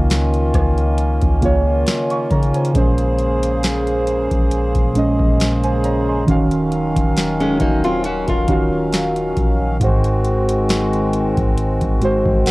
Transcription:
Already playing: C#2 C#3 D#3 A#3 C#4 F4 D#5
0.10 snare, closed hi-hat
0.34 closed hi-hat
0.54 C#2, kick, cross-stick, closed hi-hat
0.78 closed hi-hat
0.98 closed hi-hat
1.21 C#2, kick, closed hi-hat
1.40 C#3 A#3 F4, kick, closed hi-hat
1.45 C#5
1.87 snare, closed hi-hat
2.10 F5 C#6, closed hi-hat
2.31 C#3 C#5 A#5, kick, closed hi-hat, open hi-hat
2.43 closed hi-hat
2.54 C5 G#5, closed hi-hat
2.65 closed hi-hat
2.73 A#1 A#2 C#3 G#3 C#4 G#4 C5, kick, closed hi-hat
2.78 C5
2.98 closed hi-hat
3.19 closed hi-hat
3.43 closed hi-hat
3.63 snare, closed hi-hat
3.87 closed hi-hat
4.07 closed hi-hat
4.31 A#1, kick, closed hi-hat
4.51 closed hi-hat
4.75 A#1, kick, closed hi-hat
4.94 A#2 G#3 C#4, closed hi-hat
4.98 D#5
5.19 A#1, kick
5.40 snare, closed hi-hat
5.64 C5 G#5, closed hi-hat
5.84 C#5 A#5, closed hi-hat
6.09 D#5 C6
6.26 D#1 D#3 F#3 C#4 F#4 F5, kick, closed hi-hat
6.31 F5
6.51 closed hi-hat
6.72 closed hi-hat
6.96 D#1, kick, closed hi-hat
7.17 snare, closed hi-hat
7.40 G#3 C#4, closed hi-hat
7.60 D#1 A#3 D#4, kick, closed hi-hat
7.84 C4 F4, closed hi-hat
8.04 C#4 F#4, closed hi-hat
8.28 D#1 F4 A#4, kick, closed hi-hat
8.47 D#3 C#4 F#4, kick, closed hi-hat
8.52 F5
8.93 snare, closed hi-hat
9.16 closed hi-hat
9.37 A#1, kick, closed hi-hat
9.79 G#1 G#2 D#3 G#3 C4 F#4, kick, closed hi-hat
9.84 C5
10.04 closed hi-hat
10.25 closed hi-hat
10.49 closed hi-hat
10.69 snare, closed hi-hat
10.93 closed hi-hat
11.13 closed hi-hat
11.37 G#1, kick, closed hi-hat
11.58 closed hi-hat
11.81 G#1, kick, closed hi-hat
12.00 G#2 G#3 F#4, closed hi-hat
12.05 C5
12.26 G#1, kick
12.46 A#4 F#5, snare, closed hi-hat

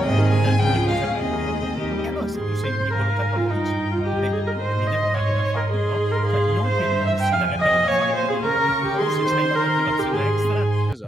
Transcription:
0.03 G#2 C3 G#4 D#5
0.18 D#3
0.30 G#3 G#5
0.46 C4
0.59 C#2 C#3 G5
0.74 F3
0.88 G#3 F5
1.03 C#4
1.18 D#2 C3 D#5
1.33 D#3
1.48 G#3
1.63 C4
1.77 D#2 D#3 G4
1.92 G3
2.07 A#3
2.21 G3
2.35 G#2 G#4 C6
2.64 C5
2.93 G#2 A#4 F5 G#5
3.36 F4
3.49 G2 D#4 G5 A#5
3.92 F4
4.04 G4 D#5
4.33 G#4
4.47 A#4
4.59 G#2 C5 C6
4.87 D#5
5.15 G#2 C#5
5.56 A#4
5.69 G#2 G#4 C6
6.12 A#4
6.24 G#4 F5
6.66 C5
6.79 G2 E5 A#5
7.07 E5
7.21 G5
7.33 F2 F5 G#5
7.60 D#5
7.87 A#2 C#5 F5
8.15 C5
8.30 G#4
8.43 C#3 A#4 A#5 C#6
8.85 G4
8.98 D#3 G#4 C6
9.27 C5
9.55 D#3 A#4 A#5
9.99 G4
10.13 G#2 G#4 G#5 C6
10.72 C6

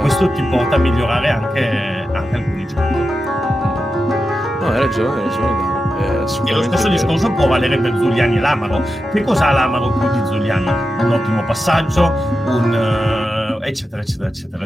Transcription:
Already playing: C#2 G#2 C#3 C#4 D#4 F4
0.09 G4, tabla na, tabla ge
0.24 C#3
0.44 tabla ge
0.51 D#5 F5
0.58 G4 C#5
0.63 A#4 C5
0.70 G4 G#4
0.76 F4, tabla tin, tabla ge
0.86 C#2
1.43 G#2, tabla na
2.08 C#3, tabla tin, tabla ge
2.71 C#3
2.77 G4, tabla na, tabla ge
2.94 F4
3.09 D#4
3.26 C#4
3.31 C#2
3.43 C4, tabla te
3.59 C#4, tabla te
3.76 D#4, tabla ke
3.92 G#2 F4, tabla te
4.09 G4 G#4, tabla na
4.28 G#4
4.44 A#4
4.54 C#3
4.61 C5
4.75 C#5, tabla tin
4.94 F4
5.08 tabla na
5.13 C#3
5.42 C#4, tabla tin, tabla ge
5.74 C#2, tabla na
5.91 D#4
6.08 F4, tabla na, tabla ge
6.34 G#2
6.41 tabla te
6.73 G4, tabla na, tabla ge
6.96 C#3
7.08 tabla te
7.21 G4
7.37 G#2 F4, tabla tin, tabla ge
7.47 F4
7.55 F4
7.63 F4
7.69 F4
7.77 F4
7.84 F4
7.92 F4
8.00 C#3 F4
8.06 F4, tabla na
8.14 F4
8.22 F4
8.60 C#3
8.70 D#4, tabla tin, tabla ge
9.04 tabla na
9.19 C#2, tabla ke
9.36 C#4, tabla na, tabla ge
9.69 tabla te
9.81 G#2
9.85 tabla ge
10.01 C#4, tabla na
10.41 C#3
10.67 D#4, tabla na
10.99 C#3 F4, tabla na
11.31 tabla tin
11.61 C#2, tabla na
11.96 C#4, tabla tin, tabla ge
12.22 G#2
12.47 D#4
12.61 F4, tabla te
12.77 C#3, tabla te
12.94 tabla ke
13.10 tabla te

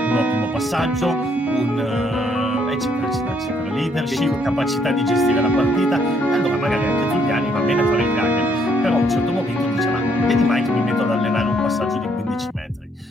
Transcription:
Already playing: D#4 F#6
0.11 B3
0.55 C#4 G#4
0.78 B3
1.01 F#4
1.23 C#4
1.47 D#4
1.68 G#4
1.75 C#4
1.79 B3
1.89 A#3
2.13 A#3 B3
2.35 B3 C#6
2.57 G#4
2.80 B3 C#4
3.03 B3 F#4
3.26 D#4
3.48 A#3 D#4
3.71 G#4
3.94 A#3
4.16 C#3 A#3 C#4 G#4
4.41 C#4
4.63 G#4
4.85 A#3
5.07 F4
5.30 F#4
5.53 C#4 F4
5.75 C#4 G#4
5.98 A#3 D#4
6.20 G#3 C#4 F4 F6
6.45 F4
6.65 G#3 D#4 G#4
6.88 A#3
7.11 C#4 F4
7.55 C#4 F4
7.78 G#4
7.99 A#3 D#4
8.21 A#2 F#3 A#3 F4
8.66 C#4 F#4
8.88 A#3
9.10 C#4 F4
9.56 C#4
9.78 F#4 G#6
10.01 A#3
10.22 A#3
10.68 G#3 F#4
10.90 A#3 F6
11.13 F4
11.58 C#4
11.81 F#4
12.03 F#3 A#3
12.27 B3

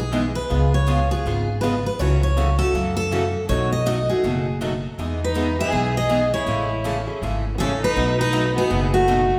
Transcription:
Already playing: B1
0.00 G#4
0.12 E3 G#3 B3 D#4 G#4
0.35 B4
0.49 C#2 C#3 G#3 B3 F4 G#4
0.74 C#5
0.87 C#3 G#3 B3 F4 G#4
1.11 B3 F4 G#4
1.25 G#1 C#3 G#3 B3 F4 G#4
1.61 C#3 G#3 B3 F4 G#4 B4
1.86 B4
1.99 C#2 C#3 E3 F#3 A3 C#4 E4 F#4 A4 C#5
2.23 C#5
2.36 C#3 E3 F#3 A3 C#4 E4 F#4 A4
2.59 A3 C#4 F#4 A4
2.73 F#2 C#3 E3 F#3 A3 C#4 E4 F#4 A4
2.97 A4
3.11 C#3 E3 F#3 A3 C#4 E4 F#4 A4
3.48 B1 B2 D#3 F#3 A3 B3 D#4 F#4 A4 C#5
3.72 D#5
3.86 B2 D#3 F#3 A3 B3 D#4 F#4 A4 D#5
4.09 A3 D#4 F#4 G#4
4.23 F#1 B2 D#3 F#3 A3 B3 D#4 F#4 A4
4.61 B2 D#3 F#3 A3 B3 D#4 F#4 A4
4.98 E2 E3 G#3 B3 D#4 G#4
5.23 D#4 B4
5.36 E3 G#3 B3 D#4 G#4
5.59 B3 D#4 G#4 E5
5.72 B1 E3 G#3 B3 D#4 G#4
5.97 G#4 D#5
6.09 E3 G#3 B3 D#4 G#4
6.34 E4 C#5
6.46 A1 C#3 E3 G#3 A3 C#4 E4 G#4 A4
6.84 C#3 E3 G#3 A3 C#4 E4 G#4 A4
7.07 A3 C#4 G#4
7.22 G#1 C#3 E3 G#3 A3 C#4 E4 G#4 A4
7.54 B3 G#4
7.59 A1 C#3 E3 G#3 A3 C#4 E4 G#4 A4
7.81 D#4 B4
7.96 B1 B2 F#3 A3 D#4 F#4 B4
8.18 D#4 B4
8.33 B2 F#3 A3 D#4 F#4 B4
8.55 A3 B3 D#4 F#4 G#4
8.70 F#1 B2 F#3 A3 D#4 F#4 B4
8.93 A3 F#4
9.08 B2 F#3 A3 D#4 F#4 B4

